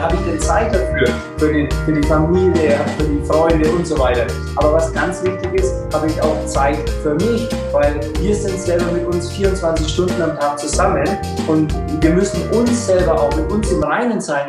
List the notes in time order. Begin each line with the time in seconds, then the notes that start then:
Already playing: D#3 D4 F4 G4 A#4 D5
0.10 G2 G4, kick, open hi-hat
0.39 D#2 D#3 D#4 F4 G4, kick, closed hi-hat
0.44 A#4 D#5
0.73 G4, kick, closed hi-hat
0.91 D#2
1.06 A#4, snare, closed hi-hat
1.38 D#2 G4, closed hi-hat
1.70 D#3 A#4, kick, closed hi-hat
2.02 D#2 D3 F4 G4 A#4 A#5, kick, closed hi-hat
2.34 F2 A#4 G5
2.52 D#5, snare
2.66 G2 G4, snare
2.86 snare
2.97 D#2 D4 F4 G4, kick, closed hi-hat
3.02 A#4
3.30 G4, closed hi-hat
3.49 D2, kick, closed hi-hat
3.64 A#4, snare, closed hi-hat
3.96 D#2 G4, kick, closed hi-hat
4.14 closed hi-hat
4.28 D#2 A#4, closed hi-hat
4.47 closed hi-hat
4.61 A#1 G4, kick, closed hi-hat
4.79 closed hi-hat
4.93 D4, snare
4.98 D5
5.25 G4, mid tom
5.44 floor tom
5.55 G#1 G#3 C4 D#4 F4, kick, closed hi-hat
5.60 A#4 C5
5.90 F4 C5, closed hi-hat
6.07 A#1, closed hi-hat
6.22 C2 D#4, snare, closed hi-hat
6.41 closed hi-hat
6.54 A#1 F4 A#4, kick, closed hi-hat
6.73 closed hi-hat
6.87 G#4 C5, kick, closed hi-hat
7.19 G#1 F4 C5, closed hi-hat
7.37 closed hi-hat
7.50 C2 C5, snare, closed hi-hat
7.70 closed hi-hat
7.83 F1 D#4 A#4, kick, closed hi-hat
8.02 closed hi-hat
8.13 G1 G3 D4 F4 G4, kick, closed hi-hat
8.18 A#4
8.48 F4 D5, closed hi-hat
8.66 G#1, closed hi-hat
8.78 A#1 D4, snare, closed hi-hat
9.11 F1 F4, closed hi-hat
9.30 closed hi-hat
9.44 A#4, kick, closed hi-hat
9.76 G1 F4, kick, closed hi-hat
9.94 closed hi-hat
10.08 A#4 D5, snare, closed hi-hat
10.40 D4, closed hi-hat
10.59 closed hi-hat
10.71 D#2 D3 F4 G4 D#5, kick, closed hi-hat
10.76 A#4
11.04 G4 G5, closed hi-hat
11.22 F2, closed hi-hat
11.37 G2, snare, closed hi-hat
11.55 closed hi-hat
11.69 F2 G4, kick, closed hi-hat
11.74 F5
11.88 closed hi-hat
12.02 A#4 D#5, kick, closed hi-hat
12.20 closed hi-hat
12.34 D#2 G4 D5, closed hi-hat
12.52 closed hi-hat
12.65 G2 A#4, snare, closed hi-hat
12.96 D2 D4, kick, closed hi-hat
13.03 A#4
13.17 closed hi-hat
13.29 D#2 D4 F4 G4, kick, closed hi-hat
13.34 A#4
13.49 closed hi-hat
13.63 G4, kick, closed hi-hat
13.67 C5